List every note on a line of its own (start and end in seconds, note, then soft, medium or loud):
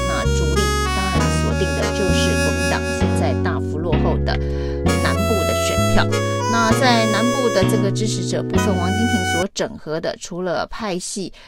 0.00 0.21 B1 medium
0.00 0.19 A#3 medium
0.00 0.19 C#4 medium
0.00 0.20 E4 medium
0.00 0.19 F#4 medium
0.00 0.26 C#5 medium
0.25 1.14 C#2 medium
0.25 3.91 A#3 medium
0.25 3.91 C#4 medium
0.25 3.91 F#4 medium
0.25 0.54 A#4 medium
0.56 0.88 G#4 medium
0.86 1.16 F#4 medium
1.15 2.05 D#2 medium
1.15 1.35 F#2 soft
1.15 1.35 E3 soft
1.15 1.34 A#3 medium
1.15 1.34 C#4 medium
1.19 1.26 G#3 medium
1.19 1.25 B3 medium
1.19 1.52 D#4 medium
1.51 1.79 C#4 medium
1.81 1.90 G#3 medium
1.81 1.89 A#3 medium
1.81 3.60 C#4 medium
2.09 2.98 E2 medium
3.01 3.91 F#2 medium
3.01 3.20 F#2 soft
3.01 3.20 E3 medium
3.01 3.20 A#3 medium
3.01 3.19 C#4 medium
3.92 4.82 C#2 medium
3.92 4.12 C#3 medium
3.92 4.12 G#3 medium
3.92 4.12 B3 medium
3.92 7.59 C#4 medium
3.92 7.59 F4 medium
3.92 4.12 F4 medium
3.92 7.59 G#4 medium
3.92 7.59 B4 medium
4.85 5.75 F2 medium
4.85 5.06 C#3 soft
4.85 5.05 G#3 medium
4.85 5.05 B3 medium
4.85 5.04 F4 medium
4.85 4.94 G#4 medium
4.85 4.96 A#4 medium
4.85 5.18 C#5 medium
5.16 6.06 E5 medium
5.78 6.67 G#2 medium
6.12 6.18 G#4 medium
6.12 6.18 A#4 medium
6.12 6.43 C#5 medium
6.41 6.71 B4 medium
6.71 7.60 A#2 medium
6.71 6.90 C#3 soft
6.71 6.90 G#3 soft
6.71 6.89 B3 medium
6.71 6.89 F4 medium
6.71 6.77 G#4 medium
6.71 6.79 A#4 medium
6.71 7.90 C#5 medium
7.61 7.81 B2 medium
7.61 8.52 B2 medium
7.61 7.81 F#3 medium
7.61 7.81 A3 medium
7.61 9.43 B3 medium
7.61 9.43 D#4 medium
7.61 7.82 D#4 medium
7.61 9.43 F#4 medium
7.61 9.43 A4 medium
8.54 9.43 F#2 medium
8.54 8.74 B2 medium
8.54 8.74 F#3 medium
8.54 8.73 A3 medium
8.54 8.73 D#4 medium
8.54 8.65 B4 medium
8.54 8.64 D#5 medium
8.54 9.43 F#5 loud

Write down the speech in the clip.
那主力。当然，锁定的就是国民党现在大幅落后的南部的选票。那在南部的这个支持者部分，王金平所整合的，除了派系